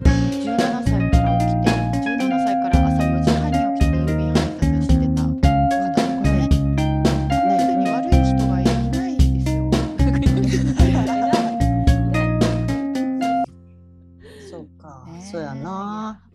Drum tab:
CC |x---------|----------|----------|----------|
HH |-xxxxxxxxx|xxxxxxxxxx|xxxxxxxxxx|xxxxxxxxxx|
SD |--o---o---|--o---o---|--oo--o-oo|-oo---o-o-|
BD |o--oo-----|o---o--oo-|o--oo-----|o---o--oo-|

CC |----------|
HH |xxxxxxxxxx|
SD |--o---oo-o|
BD |o--oo-----|